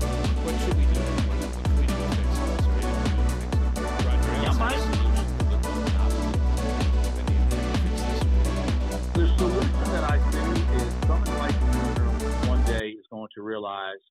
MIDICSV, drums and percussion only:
0, 0, Header, 1, 2, 480
1, 0, Start_track
1, 0, Key_signature, 2, "minor"
1, 0, Tempo, 468750
1, 730, Time_signature, 4, 2, 24, 8
1, 13105, End_track
2, 0, Start_track
2, 0, Title_t, "Drums"
2, 9, Note_on_c, 9, 46, 105
2, 9, Note_on_c, 9, 51, 86
2, 16, Note_on_c, 9, 69, 89
2, 111, Note_off_c, 9, 46, 0
2, 111, Note_off_c, 9, 51, 0
2, 118, Note_off_c, 9, 69, 0
2, 130, Note_on_c, 9, 42, 55
2, 136, Note_on_c, 9, 69, 36
2, 232, Note_off_c, 9, 42, 0
2, 239, Note_off_c, 9, 69, 0
2, 248, Note_on_c, 9, 38, 119
2, 249, Note_on_c, 9, 42, 86
2, 250, Note_on_c, 9, 36, 121
2, 255, Note_on_c, 9, 69, 51
2, 350, Note_off_c, 9, 38, 0
2, 351, Note_off_c, 9, 42, 0
2, 352, Note_off_c, 9, 36, 0
2, 358, Note_off_c, 9, 69, 0
2, 369, Note_on_c, 9, 42, 37
2, 376, Note_on_c, 9, 69, 23
2, 472, Note_off_c, 9, 42, 0
2, 478, Note_off_c, 9, 69, 0
2, 489, Note_on_c, 9, 46, 89
2, 489, Note_on_c, 9, 51, 82
2, 496, Note_on_c, 9, 69, 82
2, 592, Note_off_c, 9, 46, 0
2, 592, Note_off_c, 9, 51, 0
2, 599, Note_off_c, 9, 69, 0
2, 609, Note_on_c, 9, 42, 55
2, 616, Note_on_c, 9, 69, 37
2, 711, Note_off_c, 9, 42, 0
2, 718, Note_off_c, 9, 69, 0
2, 729, Note_on_c, 9, 42, 84
2, 730, Note_on_c, 9, 36, 126
2, 736, Note_on_c, 9, 69, 49
2, 832, Note_off_c, 9, 36, 0
2, 832, Note_off_c, 9, 42, 0
2, 838, Note_off_c, 9, 69, 0
2, 849, Note_on_c, 9, 42, 39
2, 856, Note_on_c, 9, 69, 24
2, 952, Note_off_c, 9, 42, 0
2, 958, Note_off_c, 9, 69, 0
2, 970, Note_on_c, 9, 46, 101
2, 970, Note_on_c, 9, 51, 79
2, 976, Note_on_c, 9, 69, 84
2, 1072, Note_off_c, 9, 46, 0
2, 1072, Note_off_c, 9, 51, 0
2, 1079, Note_off_c, 9, 69, 0
2, 1090, Note_on_c, 9, 42, 54
2, 1096, Note_on_c, 9, 69, 35
2, 1192, Note_off_c, 9, 42, 0
2, 1199, Note_off_c, 9, 69, 0
2, 1209, Note_on_c, 9, 38, 127
2, 1210, Note_on_c, 9, 36, 121
2, 1210, Note_on_c, 9, 42, 86
2, 1217, Note_on_c, 9, 69, 47
2, 1312, Note_off_c, 9, 36, 0
2, 1312, Note_off_c, 9, 38, 0
2, 1312, Note_off_c, 9, 42, 0
2, 1319, Note_off_c, 9, 69, 0
2, 1337, Note_on_c, 9, 69, 23
2, 1439, Note_off_c, 9, 69, 0
2, 1450, Note_on_c, 9, 46, 91
2, 1450, Note_on_c, 9, 51, 77
2, 1457, Note_on_c, 9, 69, 82
2, 1552, Note_off_c, 9, 46, 0
2, 1552, Note_off_c, 9, 51, 0
2, 1559, Note_off_c, 9, 69, 0
2, 1569, Note_on_c, 9, 42, 55
2, 1576, Note_on_c, 9, 69, 33
2, 1672, Note_off_c, 9, 42, 0
2, 1678, Note_off_c, 9, 69, 0
2, 1689, Note_on_c, 9, 36, 125
2, 1690, Note_on_c, 9, 42, 81
2, 1697, Note_on_c, 9, 69, 48
2, 1792, Note_off_c, 9, 36, 0
2, 1792, Note_off_c, 9, 42, 0
2, 1799, Note_off_c, 9, 69, 0
2, 1809, Note_on_c, 9, 42, 43
2, 1816, Note_on_c, 9, 69, 26
2, 1912, Note_off_c, 9, 42, 0
2, 1918, Note_off_c, 9, 69, 0
2, 1929, Note_on_c, 9, 38, 68
2, 1929, Note_on_c, 9, 46, 110
2, 1929, Note_on_c, 9, 51, 82
2, 1936, Note_on_c, 9, 69, 88
2, 2031, Note_off_c, 9, 38, 0
2, 2032, Note_off_c, 9, 46, 0
2, 2032, Note_off_c, 9, 51, 0
2, 2038, Note_off_c, 9, 69, 0
2, 2049, Note_on_c, 9, 42, 56
2, 2056, Note_on_c, 9, 69, 34
2, 2152, Note_off_c, 9, 42, 0
2, 2158, Note_off_c, 9, 69, 0
2, 2169, Note_on_c, 9, 36, 116
2, 2169, Note_on_c, 9, 38, 120
2, 2169, Note_on_c, 9, 42, 86
2, 2176, Note_on_c, 9, 69, 49
2, 2271, Note_off_c, 9, 38, 0
2, 2272, Note_off_c, 9, 36, 0
2, 2272, Note_off_c, 9, 42, 0
2, 2278, Note_off_c, 9, 69, 0
2, 2289, Note_on_c, 9, 42, 39
2, 2296, Note_on_c, 9, 69, 23
2, 2392, Note_off_c, 9, 42, 0
2, 2399, Note_off_c, 9, 69, 0
2, 2409, Note_on_c, 9, 46, 93
2, 2409, Note_on_c, 9, 51, 75
2, 2416, Note_on_c, 9, 69, 83
2, 2512, Note_off_c, 9, 46, 0
2, 2512, Note_off_c, 9, 51, 0
2, 2519, Note_off_c, 9, 69, 0
2, 2529, Note_on_c, 9, 42, 59
2, 2536, Note_on_c, 9, 69, 36
2, 2631, Note_off_c, 9, 42, 0
2, 2638, Note_off_c, 9, 69, 0
2, 2649, Note_on_c, 9, 36, 127
2, 2649, Note_on_c, 9, 42, 82
2, 2656, Note_on_c, 9, 69, 47
2, 2751, Note_off_c, 9, 42, 0
2, 2752, Note_off_c, 9, 36, 0
2, 2758, Note_off_c, 9, 69, 0
2, 2775, Note_on_c, 9, 69, 23
2, 2878, Note_off_c, 9, 69, 0
2, 2889, Note_on_c, 9, 46, 106
2, 2889, Note_on_c, 9, 51, 74
2, 2896, Note_on_c, 9, 69, 79
2, 2991, Note_off_c, 9, 46, 0
2, 2991, Note_off_c, 9, 51, 0
2, 2998, Note_off_c, 9, 69, 0
2, 3009, Note_on_c, 9, 42, 55
2, 3016, Note_on_c, 9, 69, 35
2, 3111, Note_off_c, 9, 42, 0
2, 3118, Note_off_c, 9, 69, 0
2, 3128, Note_on_c, 9, 38, 127
2, 3129, Note_on_c, 9, 36, 123
2, 3129, Note_on_c, 9, 42, 85
2, 3136, Note_on_c, 9, 69, 46
2, 3231, Note_off_c, 9, 38, 0
2, 3231, Note_off_c, 9, 42, 0
2, 3232, Note_off_c, 9, 36, 0
2, 3238, Note_off_c, 9, 69, 0
2, 3256, Note_on_c, 9, 69, 23
2, 3358, Note_off_c, 9, 69, 0
2, 3369, Note_on_c, 9, 46, 93
2, 3369, Note_on_c, 9, 51, 77
2, 3375, Note_on_c, 9, 69, 84
2, 3471, Note_off_c, 9, 46, 0
2, 3471, Note_off_c, 9, 51, 0
2, 3478, Note_off_c, 9, 69, 0
2, 3488, Note_on_c, 9, 42, 54
2, 3495, Note_on_c, 9, 69, 33
2, 3591, Note_off_c, 9, 42, 0
2, 3598, Note_off_c, 9, 69, 0
2, 3608, Note_on_c, 9, 42, 82
2, 3609, Note_on_c, 9, 36, 127
2, 3615, Note_on_c, 9, 69, 45
2, 3711, Note_off_c, 9, 42, 0
2, 3712, Note_off_c, 9, 36, 0
2, 3718, Note_off_c, 9, 69, 0
2, 3735, Note_on_c, 9, 69, 25
2, 3838, Note_off_c, 9, 69, 0
2, 3848, Note_on_c, 9, 46, 112
2, 3848, Note_on_c, 9, 51, 82
2, 3855, Note_on_c, 9, 69, 83
2, 3951, Note_off_c, 9, 46, 0
2, 3951, Note_off_c, 9, 51, 0
2, 3958, Note_off_c, 9, 69, 0
2, 3968, Note_on_c, 9, 42, 58
2, 3975, Note_on_c, 9, 69, 34
2, 4071, Note_off_c, 9, 42, 0
2, 4077, Note_off_c, 9, 69, 0
2, 4088, Note_on_c, 9, 38, 127
2, 4089, Note_on_c, 9, 42, 85
2, 4090, Note_on_c, 9, 36, 121
2, 4095, Note_on_c, 9, 69, 47
2, 4190, Note_off_c, 9, 38, 0
2, 4191, Note_off_c, 9, 42, 0
2, 4192, Note_off_c, 9, 36, 0
2, 4198, Note_off_c, 9, 69, 0
2, 4209, Note_on_c, 9, 42, 39
2, 4216, Note_on_c, 9, 69, 22
2, 4311, Note_off_c, 9, 42, 0
2, 4318, Note_off_c, 9, 69, 0
2, 4328, Note_on_c, 9, 46, 89
2, 4328, Note_on_c, 9, 51, 74
2, 4335, Note_on_c, 9, 69, 79
2, 4430, Note_off_c, 9, 46, 0
2, 4430, Note_off_c, 9, 51, 0
2, 4437, Note_off_c, 9, 69, 0
2, 4449, Note_on_c, 9, 42, 57
2, 4456, Note_on_c, 9, 69, 35
2, 4551, Note_off_c, 9, 42, 0
2, 4558, Note_off_c, 9, 69, 0
2, 4568, Note_on_c, 9, 42, 86
2, 4570, Note_on_c, 9, 36, 127
2, 4575, Note_on_c, 9, 69, 45
2, 4671, Note_off_c, 9, 42, 0
2, 4672, Note_off_c, 9, 36, 0
2, 4677, Note_off_c, 9, 69, 0
2, 4695, Note_on_c, 9, 69, 22
2, 4798, Note_off_c, 9, 69, 0
2, 4809, Note_on_c, 9, 46, 112
2, 4809, Note_on_c, 9, 51, 79
2, 4815, Note_on_c, 9, 69, 79
2, 4911, Note_off_c, 9, 46, 0
2, 4911, Note_off_c, 9, 51, 0
2, 4918, Note_off_c, 9, 69, 0
2, 4928, Note_on_c, 9, 42, 55
2, 4935, Note_on_c, 9, 69, 35
2, 5031, Note_off_c, 9, 42, 0
2, 5038, Note_off_c, 9, 69, 0
2, 5048, Note_on_c, 9, 38, 127
2, 5049, Note_on_c, 9, 42, 87
2, 5050, Note_on_c, 9, 36, 127
2, 5055, Note_on_c, 9, 69, 46
2, 5150, Note_off_c, 9, 38, 0
2, 5151, Note_off_c, 9, 42, 0
2, 5152, Note_off_c, 9, 36, 0
2, 5158, Note_off_c, 9, 69, 0
2, 5175, Note_on_c, 9, 69, 23
2, 5278, Note_off_c, 9, 69, 0
2, 5289, Note_on_c, 9, 46, 96
2, 5289, Note_on_c, 9, 51, 75
2, 5296, Note_on_c, 9, 69, 74
2, 5392, Note_off_c, 9, 46, 0
2, 5392, Note_off_c, 9, 51, 0
2, 5398, Note_off_c, 9, 69, 0
2, 5410, Note_on_c, 9, 42, 51
2, 5416, Note_on_c, 9, 69, 33
2, 5512, Note_off_c, 9, 42, 0
2, 5519, Note_off_c, 9, 69, 0
2, 5529, Note_on_c, 9, 42, 82
2, 5530, Note_on_c, 9, 36, 127
2, 5536, Note_on_c, 9, 69, 44
2, 5631, Note_off_c, 9, 42, 0
2, 5633, Note_off_c, 9, 36, 0
2, 5638, Note_off_c, 9, 69, 0
2, 5656, Note_on_c, 9, 69, 25
2, 5758, Note_off_c, 9, 69, 0
2, 5769, Note_on_c, 9, 46, 116
2, 5769, Note_on_c, 9, 51, 80
2, 5775, Note_on_c, 9, 69, 84
2, 5871, Note_off_c, 9, 46, 0
2, 5871, Note_off_c, 9, 51, 0
2, 5878, Note_off_c, 9, 69, 0
2, 5890, Note_on_c, 9, 42, 57
2, 5896, Note_on_c, 9, 69, 33
2, 5992, Note_off_c, 9, 42, 0
2, 5999, Note_off_c, 9, 69, 0
2, 6009, Note_on_c, 9, 38, 127
2, 6009, Note_on_c, 9, 42, 84
2, 6010, Note_on_c, 9, 36, 127
2, 6016, Note_on_c, 9, 69, 46
2, 6111, Note_off_c, 9, 38, 0
2, 6112, Note_off_c, 9, 36, 0
2, 6112, Note_off_c, 9, 42, 0
2, 6119, Note_off_c, 9, 69, 0
2, 6130, Note_on_c, 9, 42, 37
2, 6137, Note_on_c, 9, 69, 21
2, 6232, Note_off_c, 9, 42, 0
2, 6239, Note_off_c, 9, 69, 0
2, 6250, Note_on_c, 9, 46, 97
2, 6250, Note_on_c, 9, 51, 77
2, 6256, Note_on_c, 9, 69, 76
2, 6352, Note_off_c, 9, 46, 0
2, 6352, Note_off_c, 9, 51, 0
2, 6359, Note_off_c, 9, 69, 0
2, 6370, Note_on_c, 9, 42, 54
2, 6377, Note_on_c, 9, 69, 35
2, 6472, Note_off_c, 9, 42, 0
2, 6479, Note_off_c, 9, 69, 0
2, 6490, Note_on_c, 9, 36, 127
2, 6490, Note_on_c, 9, 42, 84
2, 6496, Note_on_c, 9, 69, 46
2, 6592, Note_off_c, 9, 36, 0
2, 6592, Note_off_c, 9, 42, 0
2, 6599, Note_off_c, 9, 69, 0
2, 6616, Note_on_c, 9, 69, 23
2, 6719, Note_off_c, 9, 69, 0
2, 6729, Note_on_c, 9, 46, 115
2, 6729, Note_on_c, 9, 51, 78
2, 6736, Note_on_c, 9, 69, 72
2, 6832, Note_off_c, 9, 46, 0
2, 6832, Note_off_c, 9, 51, 0
2, 6839, Note_off_c, 9, 69, 0
2, 6850, Note_on_c, 9, 42, 53
2, 6856, Note_on_c, 9, 69, 32
2, 6952, Note_off_c, 9, 42, 0
2, 6959, Note_off_c, 9, 69, 0
2, 6969, Note_on_c, 9, 38, 127
2, 6969, Note_on_c, 9, 42, 81
2, 6970, Note_on_c, 9, 36, 125
2, 6976, Note_on_c, 9, 69, 45
2, 7071, Note_off_c, 9, 38, 0
2, 7072, Note_off_c, 9, 36, 0
2, 7072, Note_off_c, 9, 42, 0
2, 7078, Note_off_c, 9, 69, 0
2, 7096, Note_on_c, 9, 69, 22
2, 7198, Note_off_c, 9, 69, 0
2, 7209, Note_on_c, 9, 46, 95
2, 7209, Note_on_c, 9, 51, 78
2, 7216, Note_on_c, 9, 69, 79
2, 7311, Note_off_c, 9, 46, 0
2, 7311, Note_off_c, 9, 51, 0
2, 7318, Note_off_c, 9, 69, 0
2, 7329, Note_on_c, 9, 42, 50
2, 7336, Note_on_c, 9, 69, 33
2, 7431, Note_off_c, 9, 42, 0
2, 7438, Note_off_c, 9, 69, 0
2, 7449, Note_on_c, 9, 42, 78
2, 7450, Note_on_c, 9, 36, 127
2, 7456, Note_on_c, 9, 69, 43
2, 7551, Note_off_c, 9, 42, 0
2, 7552, Note_off_c, 9, 36, 0
2, 7558, Note_off_c, 9, 69, 0
2, 7576, Note_on_c, 9, 69, 24
2, 7679, Note_off_c, 9, 69, 0
2, 7690, Note_on_c, 9, 46, 121
2, 7690, Note_on_c, 9, 51, 82
2, 7696, Note_on_c, 9, 69, 81
2, 7792, Note_off_c, 9, 46, 0
2, 7792, Note_off_c, 9, 51, 0
2, 7799, Note_off_c, 9, 69, 0
2, 7810, Note_on_c, 9, 42, 51
2, 7817, Note_on_c, 9, 69, 32
2, 7912, Note_off_c, 9, 42, 0
2, 7919, Note_off_c, 9, 69, 0
2, 7929, Note_on_c, 9, 38, 127
2, 7930, Note_on_c, 9, 36, 127
2, 7930, Note_on_c, 9, 42, 82
2, 7937, Note_on_c, 9, 69, 44
2, 8032, Note_off_c, 9, 36, 0
2, 8032, Note_off_c, 9, 38, 0
2, 8032, Note_off_c, 9, 42, 0
2, 8039, Note_off_c, 9, 69, 0
2, 8049, Note_on_c, 9, 42, 37
2, 8056, Note_on_c, 9, 69, 21
2, 8152, Note_off_c, 9, 42, 0
2, 8158, Note_off_c, 9, 69, 0
2, 8169, Note_on_c, 9, 46, 102
2, 8169, Note_on_c, 9, 51, 78
2, 8176, Note_on_c, 9, 69, 73
2, 8272, Note_off_c, 9, 46, 0
2, 8272, Note_off_c, 9, 51, 0
2, 8278, Note_off_c, 9, 69, 0
2, 8290, Note_on_c, 9, 42, 54
2, 8297, Note_on_c, 9, 69, 33
2, 8392, Note_off_c, 9, 42, 0
2, 8399, Note_off_c, 9, 69, 0
2, 8410, Note_on_c, 9, 36, 127
2, 8410, Note_on_c, 9, 42, 79
2, 8417, Note_on_c, 9, 69, 47
2, 8512, Note_off_c, 9, 42, 0
2, 8513, Note_off_c, 9, 36, 0
2, 8519, Note_off_c, 9, 69, 0
2, 8536, Note_on_c, 9, 69, 21
2, 8639, Note_off_c, 9, 69, 0
2, 8649, Note_on_c, 9, 46, 110
2, 8649, Note_on_c, 9, 51, 78
2, 8656, Note_on_c, 9, 69, 77
2, 8752, Note_off_c, 9, 46, 0
2, 8752, Note_off_c, 9, 51, 0
2, 8759, Note_off_c, 9, 69, 0
2, 8769, Note_on_c, 9, 42, 52
2, 8776, Note_on_c, 9, 69, 31
2, 8872, Note_off_c, 9, 42, 0
2, 8878, Note_off_c, 9, 69, 0
2, 8889, Note_on_c, 9, 38, 118
2, 8890, Note_on_c, 9, 36, 126
2, 8890, Note_on_c, 9, 42, 78
2, 8896, Note_on_c, 9, 69, 45
2, 8991, Note_off_c, 9, 38, 0
2, 8992, Note_off_c, 9, 36, 0
2, 8992, Note_off_c, 9, 42, 0
2, 8999, Note_off_c, 9, 69, 0
2, 9016, Note_on_c, 9, 69, 22
2, 9118, Note_off_c, 9, 69, 0
2, 9129, Note_on_c, 9, 46, 97
2, 9129, Note_on_c, 9, 51, 84
2, 9136, Note_on_c, 9, 69, 80
2, 9232, Note_off_c, 9, 46, 0
2, 9232, Note_off_c, 9, 51, 0
2, 9239, Note_off_c, 9, 69, 0
2, 9249, Note_on_c, 9, 42, 51
2, 9256, Note_on_c, 9, 69, 32
2, 9352, Note_off_c, 9, 42, 0
2, 9359, Note_off_c, 9, 69, 0
2, 9369, Note_on_c, 9, 42, 75
2, 9370, Note_on_c, 9, 36, 127
2, 9376, Note_on_c, 9, 69, 42
2, 9472, Note_off_c, 9, 36, 0
2, 9472, Note_off_c, 9, 42, 0
2, 9478, Note_off_c, 9, 69, 0
2, 9496, Note_on_c, 9, 69, 23
2, 9599, Note_off_c, 9, 69, 0
2, 9609, Note_on_c, 9, 38, 65
2, 9610, Note_on_c, 9, 46, 122
2, 9610, Note_on_c, 9, 51, 88
2, 9616, Note_on_c, 9, 69, 80
2, 9711, Note_off_c, 9, 38, 0
2, 9712, Note_off_c, 9, 46, 0
2, 9712, Note_off_c, 9, 51, 0
2, 9719, Note_off_c, 9, 69, 0
2, 9729, Note_on_c, 9, 42, 51
2, 9736, Note_on_c, 9, 69, 33
2, 9832, Note_off_c, 9, 42, 0
2, 9838, Note_off_c, 9, 69, 0
2, 9849, Note_on_c, 9, 38, 127
2, 9850, Note_on_c, 9, 36, 127
2, 9850, Note_on_c, 9, 42, 79
2, 9857, Note_on_c, 9, 69, 45
2, 9952, Note_off_c, 9, 36, 0
2, 9952, Note_off_c, 9, 38, 0
2, 9952, Note_off_c, 9, 42, 0
2, 9959, Note_off_c, 9, 69, 0
2, 9970, Note_on_c, 9, 42, 34
2, 9977, Note_on_c, 9, 69, 21
2, 10073, Note_off_c, 9, 42, 0
2, 10079, Note_off_c, 9, 69, 0
2, 10090, Note_on_c, 9, 46, 96
2, 10090, Note_on_c, 9, 51, 81
2, 10097, Note_on_c, 9, 69, 75
2, 10192, Note_off_c, 9, 46, 0
2, 10192, Note_off_c, 9, 51, 0
2, 10199, Note_off_c, 9, 69, 0
2, 10210, Note_on_c, 9, 42, 52
2, 10216, Note_on_c, 9, 69, 34
2, 10312, Note_off_c, 9, 42, 0
2, 10319, Note_off_c, 9, 69, 0
2, 10329, Note_on_c, 9, 42, 80
2, 10330, Note_on_c, 9, 36, 125
2, 10336, Note_on_c, 9, 69, 48
2, 10432, Note_off_c, 9, 36, 0
2, 10432, Note_off_c, 9, 42, 0
2, 10438, Note_off_c, 9, 69, 0
2, 10456, Note_on_c, 9, 69, 23
2, 10558, Note_off_c, 9, 69, 0
2, 10569, Note_on_c, 9, 46, 105
2, 10569, Note_on_c, 9, 51, 81
2, 10576, Note_on_c, 9, 69, 83
2, 10672, Note_off_c, 9, 46, 0
2, 10672, Note_off_c, 9, 51, 0
2, 10678, Note_off_c, 9, 69, 0
2, 10690, Note_on_c, 9, 42, 50
2, 10696, Note_on_c, 9, 69, 35
2, 10792, Note_off_c, 9, 42, 0
2, 10799, Note_off_c, 9, 69, 0
2, 10808, Note_on_c, 9, 38, 118
2, 10809, Note_on_c, 9, 42, 81
2, 10810, Note_on_c, 9, 36, 122
2, 10816, Note_on_c, 9, 69, 47
2, 10911, Note_off_c, 9, 38, 0
2, 10911, Note_off_c, 9, 42, 0
2, 10912, Note_off_c, 9, 36, 0
2, 10918, Note_off_c, 9, 69, 0
2, 10936, Note_on_c, 9, 69, 22
2, 11038, Note_off_c, 9, 69, 0
2, 11049, Note_on_c, 9, 46, 95
2, 11049, Note_on_c, 9, 51, 84
2, 11056, Note_on_c, 9, 69, 84
2, 11152, Note_off_c, 9, 46, 0
2, 11152, Note_off_c, 9, 51, 0
2, 11158, Note_off_c, 9, 69, 0
2, 11169, Note_on_c, 9, 42, 48
2, 11176, Note_on_c, 9, 69, 34
2, 11272, Note_off_c, 9, 42, 0
2, 11278, Note_off_c, 9, 69, 0
2, 11289, Note_on_c, 9, 36, 121
2, 11289, Note_on_c, 9, 42, 76
2, 11296, Note_on_c, 9, 69, 45
2, 11391, Note_off_c, 9, 42, 0
2, 11392, Note_off_c, 9, 36, 0
2, 11398, Note_off_c, 9, 69, 0
2, 11415, Note_on_c, 9, 69, 24
2, 11518, Note_off_c, 9, 69, 0
2, 11529, Note_on_c, 9, 46, 115
2, 11529, Note_on_c, 9, 51, 88
2, 11536, Note_on_c, 9, 69, 85
2, 11632, Note_off_c, 9, 46, 0
2, 11632, Note_off_c, 9, 51, 0
2, 11639, Note_off_c, 9, 69, 0
2, 11649, Note_on_c, 9, 42, 50
2, 11656, Note_on_c, 9, 69, 36
2, 11751, Note_off_c, 9, 42, 0
2, 11758, Note_off_c, 9, 69, 0
2, 11768, Note_on_c, 9, 38, 118
2, 11769, Note_on_c, 9, 36, 126
2, 11769, Note_on_c, 9, 42, 77
2, 11776, Note_on_c, 9, 69, 48
2, 11871, Note_off_c, 9, 38, 0
2, 11872, Note_off_c, 9, 36, 0
2, 11872, Note_off_c, 9, 42, 0
2, 11878, Note_off_c, 9, 69, 0
2, 11889, Note_on_c, 9, 42, 34
2, 11896, Note_on_c, 9, 69, 22
2, 11992, Note_off_c, 9, 42, 0
2, 11998, Note_off_c, 9, 69, 0
2, 12009, Note_on_c, 9, 46, 98
2, 12009, Note_on_c, 9, 51, 86
2, 12016, Note_on_c, 9, 69, 82
2, 12112, Note_off_c, 9, 46, 0
2, 12112, Note_off_c, 9, 51, 0
2, 12119, Note_off_c, 9, 69, 0
2, 12130, Note_on_c, 9, 42, 55
2, 12137, Note_on_c, 9, 69, 36
2, 12232, Note_off_c, 9, 42, 0
2, 12239, Note_off_c, 9, 69, 0
2, 12249, Note_on_c, 9, 36, 126
2, 12250, Note_on_c, 9, 42, 79
2, 12257, Note_on_c, 9, 69, 47
2, 12351, Note_off_c, 9, 36, 0
2, 12352, Note_off_c, 9, 42, 0
2, 12359, Note_off_c, 9, 69, 0
2, 12377, Note_on_c, 9, 69, 24
2, 12479, Note_off_c, 9, 69, 0
2, 12490, Note_on_c, 9, 46, 105
2, 12490, Note_on_c, 9, 51, 81
2, 12496, Note_on_c, 9, 69, 82
2, 12592, Note_off_c, 9, 46, 0
2, 12592, Note_off_c, 9, 51, 0
2, 12599, Note_off_c, 9, 69, 0
2, 12610, Note_on_c, 9, 42, 53
2, 12617, Note_on_c, 9, 69, 35
2, 12712, Note_off_c, 9, 42, 0
2, 12719, Note_off_c, 9, 69, 0
2, 12729, Note_on_c, 9, 36, 122
2, 12729, Note_on_c, 9, 38, 117
2, 12729, Note_on_c, 9, 42, 80
2, 12736, Note_on_c, 9, 69, 50
2, 12831, Note_off_c, 9, 38, 0
2, 12832, Note_off_c, 9, 36, 0
2, 12832, Note_off_c, 9, 42, 0
2, 12839, Note_off_c, 9, 69, 0
2, 12856, Note_on_c, 9, 69, 23
2, 12959, Note_off_c, 9, 69, 0
2, 12969, Note_on_c, 9, 46, 90
2, 12969, Note_on_c, 9, 51, 84
2, 12976, Note_on_c, 9, 69, 87
2, 13072, Note_off_c, 9, 46, 0
2, 13072, Note_off_c, 9, 51, 0
2, 13078, Note_off_c, 9, 69, 0
2, 13105, End_track
0, 0, End_of_file